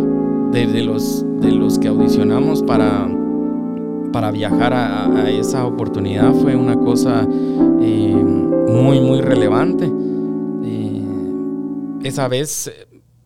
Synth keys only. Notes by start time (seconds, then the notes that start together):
Already playing: E3 A3 B3 C#4 F#4 G#4
1.41 E3 A3 B3 C#4 F#4
1.96 E3 A3 B3 C#4 G#4
2.73 F3 A#3 C4 D4 A4
4.49 F3 A#3 C4 D4 A4
5.04 F3 A#3 C4 D4 F#4
5.14 G4
6.19 E3 B3 C4 D4 G4
7.57 E3 B3 C4 D4 E4
8.11 E3 B3 C4 D4 G4
8.52 C5
8.74 A4
9.12 G4
9.21 E3 A3
9.28 C#4 D4
9.36 F#4